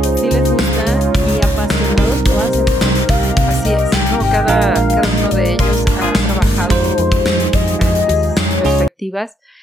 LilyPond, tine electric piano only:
\new Staff \with { instrumentName = "Tine electric piano" } { \time 4/4 \key f \minor \tempo 4 = 108 <aes des' f' aes'>2.~ <aes des' f' aes'>8 <g c' ees' bes'>8~ | <g c' ees' bes'>2.~ <g c' ees' bes'>8 r8 | <aes d' f' bes'>1 | <aes ees' f' c''>2.~ <aes ees' f' c''>8 <aes des' f' aes'>8 | }